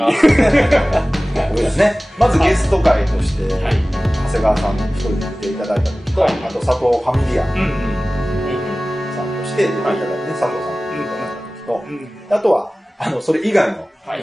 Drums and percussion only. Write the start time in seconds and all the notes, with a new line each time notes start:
0.28 kick, closed hi-hat
0.50 closed hi-hat
0.62 kick
0.71 closed hi-hat
0.93 closed hi-hat
1.14 snare, clap, closed hi-hat
1.36 closed hi-hat
1.57 closed hi-hat
1.79 closed hi-hat
2.00 closed hi-hat
2.21 closed hi-hat
2.34 kick
2.43 closed hi-hat
2.64 kick, closed hi-hat
2.85 snare, clap, closed hi-hat
3.07 closed hi-hat
3.19 kick
3.28 closed hi-hat
3.50 closed hi-hat
3.71 kick, closed hi-hat
3.93 closed hi-hat
4.05 kick
4.14 closed hi-hat
4.36 closed hi-hat
4.57 snare, clap, closed hi-hat
4.78 closed hi-hat
5.00 closed hi-hat
5.21 closed hi-hat
5.43 closed hi-hat
5.64 closed hi-hat
5.76 kick
5.86 closed hi-hat
6.07 kick, closed hi-hat
6.28 snare, clap, closed hi-hat
6.50 closed hi-hat
6.62 kick
6.71 closed hi-hat
6.93 closed hi-hat
7.14 kick